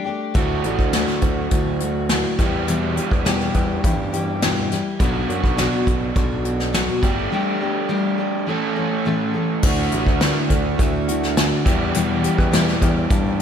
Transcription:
0.05 steel-string acoustic guitar A3 D4 G4
0.34 picked electric bass D2, steel-string acoustic guitar D3 A3 E4 F#4, overdriven electric guitar F#3 D4, kick, closed hi-hat
0.64 picked electric bass A1, steel-string acoustic guitar A3 E4 F#4, closed hi-hat
0.79 picked electric bass D2, kick
0.93 steel-string acoustic guitar D3 A3 E4 F#4, snare, closed hi-hat
1.08 snare
1.21 picked electric bass D2, steel-string acoustic guitar A3 E4 F#4, kick, closed hi-hat
1.51 picked electric bass D2, steel-string acoustic guitar D3 A3 E4 F#4, kick, closed hi-hat
1.80 steel-string acoustic guitar A3 E4 F#4, closed hi-hat
2.09 steel-string acoustic guitar D3 A3 E4 F#4, snare, closed hi-hat
2.38 overdriven electric guitar E2 B2, picked electric bass E2, steel-string acoustic guitar E3 G3 E4 G4, kick, snare, closed hi-hat
2.67 steel-string acoustic guitar E2 B2 E3 G3 E4 G4, closed hi-hat
2.96 steel-string acoustic guitar E3 G3 E4 G4, closed hi-hat
3.11 picked electric bass E2, kick
3.25 steel-string acoustic guitar E2 B2 E3 G3 E4 G4, snare, closed hi-hat
3.41 snare
3.54 picked electric bass E2, steel-string acoustic guitar E3 G3 E4 G4, kick, closed hi-hat
3.83 picked electric bass G2, steel-string acoustic guitar E3 G3 E4 G4, kick, closed hi-hat
4.12 steel-string acoustic guitar E3 G3 E4 G4, closed hi-hat
4.42 steel-string acoustic guitar E2 B2 E3 G3 E4 G4, snare, closed hi-hat
4.71 steel-string acoustic guitar E3 G3 E4 G4, snare, closed hi-hat
5.00 picked electric bass B1, steel-string acoustic guitar B2 F#3 B3 D4 F#4, kick, closed hi-hat
5.29 picked electric bass F#2, steel-string acoustic guitar B3 D4 F#4, closed hi-hat
5.44 picked electric bass B1, kick
5.57 steel-string acoustic guitar B2 F#3 B3 D4 F#4, snare, closed hi-hat
5.86 picked electric bass B1, steel-string acoustic guitar B3 D4 F#4, kick, closed hi-hat
6.15 picked electric bass B1, steel-string acoustic guitar F#3 B3 D4 F#4, kick, closed hi-hat
6.45 steel-string acoustic guitar B3 D4 F#4, closed hi-hat
6.60 snare
6.73 steel-string acoustic guitar B2 F#3 B3 D4 F#4, snare, closed hi-hat
7.02 picked electric bass G1, overdriven electric guitar G3, steel-string acoustic guitar A3 D4 G4, kick, closed hi-hat
7.32 steel-string acoustic guitar G3 A3 D4 G4
7.61 steel-string acoustic guitar A3 D4 G4
7.89 steel-string acoustic guitar G3 A3 D4 G4
8.18 steel-string acoustic guitar A3 D4 G4
8.46 overdriven electric guitar A2, steel-string acoustic guitar E3 A3 C#4 A4
8.76 steel-string acoustic guitar A3 C#4 A4
9.05 steel-string acoustic guitar A2 E3 A3 C#4 A4
9.34 steel-string acoustic guitar A3 C#4 A4
9.63 picked electric bass D2, steel-string acoustic guitar D3 A3 E4 F#4, overdriven electric guitar D4, kick, crash
9.91 picked electric bass A1, steel-string acoustic guitar A3 E4 F#4, closed hi-hat
10.06 picked electric bass D2, kick
10.20 steel-string acoustic guitar D3 A3 E4 F#4, snare, closed hi-hat
10.48 picked electric bass D2, steel-string acoustic guitar A3 E4 F#4, kick, closed hi-hat
10.78 picked electric bass D2, steel-string acoustic guitar D3 A3 E4 F#4, kick, closed hi-hat
11.08 steel-string acoustic guitar A3 E4 F#4, closed hi-hat
11.23 snare
11.37 steel-string acoustic guitar D3 A3 E4 F#4, snare, closed hi-hat
11.65 overdriven electric guitar E2 B2 B3, picked electric bass E2, steel-string acoustic guitar E3 G3 E4 G4, kick, snare, closed hi-hat
11.94 steel-string acoustic guitar E2 B2 E3 G3 E4 G4, closed hi-hat
12.23 steel-string acoustic guitar E3 G3 E4 G4, closed hi-hat
12.38 picked electric bass E2, kick
12.52 steel-string acoustic guitar E2 B2 E3 G3 E4 G4, snare, closed hi-hat
12.68 snare
12.81 picked electric bass E2, steel-string acoustic guitar E3 G3 E4 G4, kick, closed hi-hat
13.10 picked electric bass G2, steel-string acoustic guitar E3 G3 E4 G4, kick, closed hi-hat

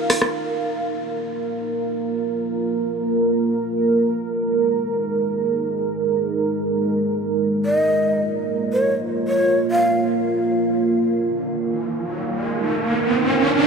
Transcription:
Already playing: ambient pad D#4 A#4 F5
0.10 cross-stick, open hi-hat
0.22 cross-stick
0.31 ambient pad A#3 F4 A#4
3.77 ambient pad G#3 D#4
7.22 ambient pad A#3 F4
7.65 shakuhachi D#5
8.73 shakuhachi C#5
9.28 shakuhachi C#5
9.71 shakuhachi F5
10.67 ambient pad D#4 A#4 F5, riser

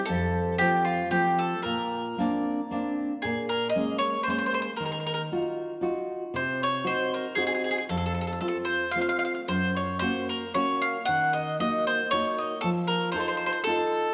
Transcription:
0.06 nylon-string guitar F2, mandolin A4
0.58 nylon-string guitar F3 A3 C4, mandolin G4
0.85 mandolin F4
1.11 nylon-string guitar F3 A3 C4, mandolin G4
1.39 mandolin A4
1.62 nylon-string guitar A#2, mandolin A#4
2.18 nylon-string guitar A#3 C4 D4
2.71 nylon-string guitar A#3 C4 D4
3.22 nylon-string guitar A#2, mandolin G#4
3.49 mandolin A#4
3.70 mandolin D#5
3.75 nylon-string guitar G#3 A#3 C#4
3.98 mandolin C#5
4.23 mandolin C5
4.28 nylon-string guitar G#3 A#3 C#4, mandolin C5
4.38 mandolin C5
4.46 mandolin C5
4.54 mandolin C5
4.62 mandolin C5
4.77 nylon-string guitar D#3, mandolin A#4
4.85 mandolin A#4
4.92 mandolin A#4
5.00 mandolin A#4
5.07 mandolin A#4
5.14 mandolin A#4
5.32 nylon-string guitar D#4 F4 F#4
5.81 nylon-string guitar D#4 F4 F#4
6.34 nylon-string guitar C3, mandolin C5
6.63 mandolin C#5
6.84 nylon-string guitar C4 D#4 F#4, mandolin C5
7.14 mandolin A#4
7.35 nylon-string guitar C4 D#4 F#4, mandolin G#4
7.47 mandolin G#4
7.54 mandolin G#4
7.64 mandolin G#4
7.71 mandolin G#4
7.78 mandolin G#4
7.89 nylon-string guitar F2, mandolin A4
7.97 mandolin A4
8.06 mandolin A4
8.14 mandolin A4
8.21 mandolin A4
8.27 mandolin A4
8.33 mandolin A4
8.41 nylon-string guitar A3 C4 F4, mandolin A4
8.48 mandolin A4
8.65 mandolin C5
8.91 mandolin F5
8.96 nylon-string guitar A3 C4 F4
9.01 mandolin F5
9.09 mandolin F5
9.19 mandolin F5
9.25 mandolin F5
9.34 mandolin F5
9.48 nylon-string guitar F#2, mandolin C5
9.76 mandolin C#5
9.99 nylon-string guitar A#3 C#4 F#4, mandolin C5
10.29 mandolin A#4
10.54 nylon-string guitar A#3 C#4 F#4, mandolin C#5
10.82 mandolin F5
11.05 nylon-string guitar D#3, mandolin F#5
11.33 mandolin D#5
11.60 nylon-string guitar A#3 D#4 F#4, mandolin D#5
11.87 mandolin C5
12.11 nylon-string guitar A#3 D#4 F#4, mandolin C#5
12.38 mandolin D#5
12.61 nylon-string guitar F3, mandolin A4
12.87 mandolin A#4
13.12 nylon-string guitar D#4 F4 A4, mandolin C5
13.20 mandolin C5
13.28 mandolin C5
13.37 mandolin C5
13.46 mandolin C5
13.53 mandolin C5
13.64 nylon-string guitar D#4 F4, mandolin A4
13.68 nylon-string guitar A4

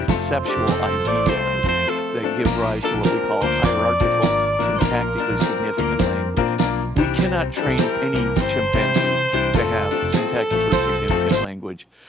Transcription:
Already playing: tonewheel organ C4
0.07 fingered electric bass F1, tonewheel organ F3 A4, grand piano A3 C4 F4 A4, horn section F4 A4 C5, clean electric guitar F4, kick, snare, closed hi-hat, tambourine
0.45 grand piano A3 C4 F4 A4, clean electric guitar D4, closed hi-hat
0.49 alto saxophone G4
0.56 fingered electric bass F1
0.67 grand piano A3 C4 F4 C5, clean electric guitar C4, alto saxophone A4, snare, closed hi-hat, tambourine
1.04 fingered electric bass A1, grand piano A3 C4 F4 A4, clean electric guitar A3, alto saxophone D5, closed hi-hat
1.16 closed hi-hat
1.26 fingered electric bass C2, grand piano A3 C4 F4 A4, clean electric guitar C4, alto saxophone C5, kick, snare, closed hi-hat, tambourine
1.63 fingered electric bass F2, grand piano A3 C4 F4 A4, clean electric guitar C4, kick, closed hi-hat
1.68 alto saxophone C5
1.87 grand piano A3 C4 F4 A4, alto saxophone A4
2.23 grand piano A3 C4 F4 A4, clean electric guitar D4
2.45 fingered electric bass A#1, grand piano F3 A#3 D4 F4 A#4, clean electric guitar A#3, kick, snare, crash, tambourine
2.82 grand piano F3 A#3 D4 F4 A#4, clean electric guitar D4, alto saxophone A4, glockenspiel A5, closed hi-hat
2.94 fingered electric bass A#1
3.03 grand piano F3 A#3 D4 F4 A#4, clean electric guitar C4, alto saxophone A#4, glockenspiel A#5, snare, closed hi-hat, tambourine
3.23 muted fingered electric bass stroke
3.41 fingered electric bass D2, grand piano F3 A#3 D4 F4 A#4, clean electric guitar A#3, alto saxophone C5, glockenspiel C6, closed hi-hat
3.53 closed hi-hat
3.63 fingered electric bass F2, grand piano F3 A#3 D4 F4 A#4, clean electric guitar C4, alto saxophone D5, glockenspiel D6, kick, snare, closed hi-hat, tambourine
4.00 fingered electric bass A#2, grand piano F3 A#3 D4 F4 A4, clean electric guitar C4, kick, closed hi-hat
4.11 closed hi-hat
4.22 fingered electric bass G#1, grand piano F3 A#3 D4 F4 A#4, snare, closed hi-hat, tambourine
4.59 fingered electric bass A1, grand piano F3 A#3 D4 F4 A#4, clean electric guitar D4, snare, closed hi-hat
4.76 grand piano A#3 A#4, alto saxophone C5, glockenspiel C6
4.80 fingered electric bass A#1, grand piano F3 D4 F4, clean electric guitar A#3, alto saxophone A#4, glockenspiel A#5, kick, snare, closed hi-hat, tambourine
5.17 grand piano F3 A#3 D4 F4 A#4, clean electric guitar D4, closed hi-hat
5.30 fingered electric bass A#1
5.39 grand piano F3 A#3 D4 F4 A#4, clean electric guitar C4, glockenspiel A#5, snare, closed hi-hat, tambourine
5.45 alto saxophone A#4
5.60 muted fingered electric bass stroke
5.77 fingered electric bass D2, grand piano F3 A#3 D4 F4 A#4, clean electric guitar A#3, closed hi-hat
5.99 fingered electric bass F2, grand piano F3 A#3 D4 F4 C5, clean electric guitar C4, kick, snare, closed hi-hat, tambourine
6.37 fingered electric bass A#2, grand piano F3 A#3 D4 F4 A#4, clean electric guitar C4, kick, closed hi-hat
6.48 closed hi-hat
6.58 fingered electric bass B1, grand piano F3 A#3 D4 F4 A#4, snare, closed hi-hat, tambourine
6.96 fingered electric bass C2, grand piano E3 G3 C4 E4 G4, clean electric guitar D4, kick, snare, closed hi-hat
7.18 clean electric guitar C4, snare, closed hi-hat, tambourine
7.55 grand piano E3 G3 C4 E4 G4, clean electric guitar D4, glockenspiel A5, closed hi-hat
7.61 alto saxophone A4
7.66 fingered electric bass C2
7.77 grand piano E3 G3 C4 E4 G4, clean electric guitar C4, glockenspiel A#5, snare, closed hi-hat, tambourine
7.83 alto saxophone A#4
7.96 muted fingered electric bass stroke
8.14 fingered electric bass C2, grand piano E3 G3 C4 E4 G4, clean electric guitar A#3, closed hi-hat
8.36 fingered electric bass G1, grand piano E3 G3 C4 E4 G4, clean electric guitar C4, kick, snare, closed hi-hat, tambourine
8.40 alto saxophone C5, glockenspiel C6
8.73 fingered electric bass C3, grand piano E3 G3 C4 E4 G4, clean electric guitar C4, kick, closed hi-hat
8.84 closed hi-hat
8.94 grand piano E3 G3 C4 E4 G4, snare, closed hi-hat, tambourine
9.32 fingered electric bass C2, grand piano E3 G3 C4 E4 G4, clean electric guitar D4, closed hi-hat
9.54 fingered electric bass F1, grand piano F3 A3 C4 F4 A4, clean electric guitar F4, alto saxophone A4, glockenspiel A5, kick, snare, closed hi-hat, tambourine
9.91 grand piano F3 A3 C4 F4 G4, clean electric guitar D4, closed hi-hat
10.02 fingered electric bass F1
10.12 grand piano F3 A3 C4 F4 A4, clean electric guitar C4, alto saxophone A4, glockenspiel A5, snare, closed hi-hat, tambourine
10.33 muted fingered electric bass stroke
10.50 fingered electric bass A1, grand piano F3 A3 C4 F4 A4, clean electric guitar A3, closed hi-hat
10.60 closed hi-hat
10.71 fingered electric bass C2, grand piano F3 A3 C4 F4 A4, clean electric guitar C4, horn section F4 A4 C5, kick, snare, closed hi-hat, tambourine
11.08 fingered electric bass F2, grand piano F3 A3 C4 F4 A4, clean electric guitar C4, kick, closed hi-hat
11.20 closed hi-hat
11.29 fingered electric bass G#1, grand piano F3 A3 C4 F4 C5, alto saxophone C5, glockenspiel C6, snare, closed hi-hat, tambourine

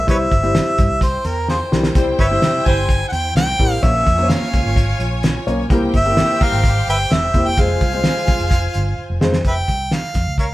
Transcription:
0.07 fingered electric bass C2, upright piano G3 C4 E4 G4 C5, harmonica B4 C#5 E5, kick, closed hi-hat
0.31 fingered electric bass G1, kick, closed hi-hat
0.43 upright piano G3 C4 E4 G4 C5, closed hi-hat
0.55 snare, closed hi-hat
0.78 fingered electric bass G2, kick, closed hi-hat
0.90 fingered electric bass C2
1.01 string section E4 C5 G5, harmonica C5, kick, closed hi-hat
1.25 fingered electric bass E2, harmonica A#4, closed hi-hat
1.48 harmonica F4 G#4 C5, snare
1.72 fingered electric bass B1, upright piano G3 C4 E4 G4 A#4, snare
1.83 snare
1.95 fingered electric bass C2, horn section G3 E4 C5, upright piano G3 C4 E4 G4 C5, kick, closed hi-hat
2.19 fingered electric bass G1, harmonica B4 C#5 E5, kick, closed hi-hat
2.31 upright piano G3 C4 E4 G4 C5
2.42 fingered electric bass C3, snare, closed hi-hat
2.66 fingered electric bass G1, horn section G3 E4 C5, harmonica G#5, kick, snare, closed hi-hat
2.89 kick, closed hi-hat
3.08 fingered electric bass E2, harmonica F#5 G5
3.13 closed hi-hat
3.35 fingered electric bass C2, harmonica G5, snare, closed hi-hat
3.59 fingered electric bass A1, upright piano G3 C4 E4 G4 A#4, kick, open hi-hat
3.72 harmonica F5
3.83 fingered electric bass A#1, upright piano A#3 C#4 F4 A#4 C#5, string section F4 C#5 G#5, harmonica E5, kick, closed hi-hat
4.06 fingered electric bass F2, kick, closed hi-hat
4.18 upright piano A#3 C#4 F4 A#4 C5, closed hi-hat
4.24 upright piano C#5
4.30 harmonica F5, snare, closed hi-hat
4.42 snare
4.53 fingered electric bass C#2, kick, closed hi-hat
4.65 fingered electric bass G#1
4.76 kick, closed hi-hat
4.99 fingered electric bass A#1, closed hi-hat
5.23 snare, closed hi-hat
5.47 fingered electric bass B1, upright piano A#3 C#4 F4 A#4 C#5, closed hi-hat
5.69 fingered electric bass C2, horn section G3 E4 A#4, upright piano A#3 C4 E4 G4 A#4, string section G4 C5 G5, kick, closed hi-hat
5.94 fingered electric bass G1, harmonica E5, kick, closed hi-hat
6.05 upright piano A#3 C4 C#4 G4 A#4, closed hi-hat
6.11 upright piano E4
6.17 snare, closed hi-hat
6.29 snare
6.40 fingered electric bass C2, horn section E3 G3 A#4, harmonica F5, kick, closed hi-hat
6.52 fingered electric bass G#1, closed hi-hat
6.64 kick, closed hi-hat
6.87 fingered electric bass G1, harmonica B4 E5 G5, closed hi-hat
7.10 fingered electric bass E1, harmonica E5, snare, closed hi-hat
7.34 fingered electric bass E1, upright piano A#3 C4 E4 G4 C5, kick, closed hi-hat
7.48 harmonica G5
7.57 fingered electric bass F1, upright piano G#3 C4 F4 G#4 C5, string section F4 C5 G#5, harmonica F5, kick, closed hi-hat
7.81 fingered electric bass C2, kick, closed hi-hat
7.92 upright piano G#3 C4 F4 G#4 C5, closed hi-hat
8.04 snare, closed hi-hat
8.17 snare
8.27 fingered electric bass C2, kick, snare, closed hi-hat
8.39 fingered electric bass F1, closed hi-hat
8.51 kick, closed hi-hat
8.74 fingered electric bass G1, closed hi-hat
9.10 fingered electric bass F1
9.21 fingered electric bass F2, upright piano G#3 C4 F4 G#4 C5, snare
9.33 snare
9.44 fingered electric bass F1, harmonica B4 E5 G5, kick, closed hi-hat
9.68 fingered electric bass C2, kick, closed hi-hat
9.91 harmonica F5, snare, closed hi-hat
10.04 snare
10.14 fingered electric bass F2, kick, snare, closed hi-hat
10.26 fingered electric bass C#2
10.38 harmonica A#4 C#5 F5, kick, closed hi-hat

